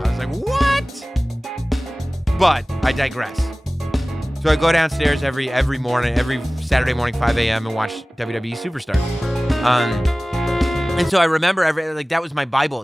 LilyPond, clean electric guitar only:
\new Staff \with { instrumentName = "Clean electric guitar" } { \time 4/4 \key bes \minor \tempo 4 = 108 <des' aes' c'' f''>8 r16 <des' aes' c'' aes''>16 <des' aes' c'' f''>16 r8 <des' aes' c'' f''>16 r8 <des' aes' c'' aes''>16 r8 <des' aes' c'' f''>16 r8 | <a fes' aes' des''>8 r16 <a fes' aes' des''>16 <a fes' aes' des''>16 r8 <a fes' aes' des''>16 <a fes' aes' des''>16 r8 <a fes' aes' des''>16 r16 <a fes' aes' des''>16 r8 | <ces' fes' aes' ees''>8 r16 <ces' fes' aes' fes''>16 <ces' fes' aes' ees''>16 r8 <ces' fes' aes' ees''>16 r8 <ces' fes' aes' fes''>16 r8 <ces' fes' aes' ees''>16 r8 | <des' ges' bes' f''>8 r16 <des' ges' bes' f''>16 <des' ges' bes' f''>16 r8 <des' ges' bes' f''>16 <des' ges' bes' f''>16 r8 <des' ges' bes' f''>16 r16 <des' ges' bes' f''>16 r8 |
<des' aes' c'' f''>8 r16 <des' aes' c'' aes''>16 <des' aes' c'' f''>16 r8 <des' aes' c'' f''>16 r8 <des' aes' c'' aes''>16 r8 <des' aes' c'' f''>16 r8 | }